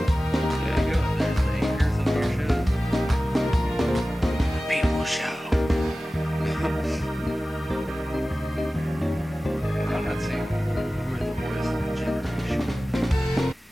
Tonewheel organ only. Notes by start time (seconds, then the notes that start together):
Already playing: D#3 G3 A#3 G4
0.94 G#3 C4 G#4
1.79 B3 F4
2.66 G3 A#3 G4
3.53 D3 G#3 F4
4.41 D#3 G3 G4
6.15 D#3 G3 A#3 D#4 G4
6.57 A#4
6.84 C5
7.01 D#4 G4 A#4
7.87 D#3 G3 C4 D#4 G4 A#4
8.16 D#4 G4 C5
8.76 F3 G3 C#4
9.57 D#5
9.62 D#3 G#3 C4 G#4 D5
9.89 D5
10.07 C5
10.34 D#4 F4 B4
10.49 F3 B3 A#4
11.20 G#4
11.32 D#3 C5
11.37 G3 A#3 D#4 G4 A#4
12.25 D3 F3 A#3